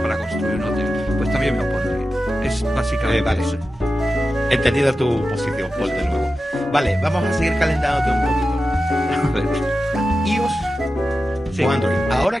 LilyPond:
<<
  \new Staff \with { instrumentName = "Flute" } { \time 4/4 \key a \major \tempo 4 = 176 cis''8 e''8 cis''8 d''8 cis''4. e''8~ | e''8 cis''4 r8 b'8 cis''8 e''8 d''8~ | d''2~ d''8 r4 e''8~ | e''8 cis''4 gis'4 r8 a'8 b'8 |
cis''8 d''8 e''8 f''4 cis''4 e''8~ | \key fis \minor e''8 d''8 cis''8 e''4 fis''4. | a''8 gis''8 fis''2 r8 d''8 | cis''4 a''4 gis''4 fis''8 e''8 |
cis''4 r4. cis''4 e''8 | }
  \new Staff \with { instrumentName = "Grand piano" } { \time 4/4 \key a \major r8. <gis cis' d' fis'>8. r16 <gis cis' d' fis'>8. r8 <gis cis' d' fis'>8. r16 | <b cis' fis'>4 r16 <b cis' fis'>8. r8 <a e' gis'>8. r16 <a e' gis'>8 | r8. <cis' d' a'>8. r16 <cis' d' a'>16 r4 <d' f' gis'>8. r16 | <b cis' gis'>4 r16 <b cis' gis'>8. r8 <b cis' gis'>8. r16 <b cis' gis'>8 |
r8. <b d' fis'>8. r16 <b d' fis'>16 r4 <cis b d' eis'>8. r16 | \key fis \minor r4 <a e' gis'>4. r4 <a e' gis'>16 r16 | <cis' d' a'>4. r8 <cis' d' fis' gis'>16 r16 <cis' d' fis' gis'>8 r16 <cis' d' fis' gis'>16 r16 <cis' d' fis' gis'>16 | r4 <gis b cis'>4. r4 <b cis' gis'>16 r16 |
<b e' g'>4. r8 <ais e' gis'>16 r16 gis'8 r16 <ais e' gis'>16 r8 | }
  \new Staff \with { instrumentName = "Upright bass" } { \clef bass \time 4/4 \key a \major e,4. b,,4 b,,8 a,,4~ | a,,4. fis,,4. b,,4~ | b,,4. e,4 b,,8 a,,4~ | a,,4. e,4. gis,,4~ |
gis,,4. cis,4 r4. | \key fis \minor fis,4. cis,4. b,,4~ | b,,4. e,4. a,,4~ | a,,4. e,4. cis,4~ |
cis,4. fis,4. b,,4 | }
>>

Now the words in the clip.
para construir un hotel. Pues también me opondría. Es básicamente Eh, vale. eso. Entendida tu posición, Paul, de nuevo. Vale, vamos a seguir calentándote un poquito. A ver. iOS Sí. o Android. Ahora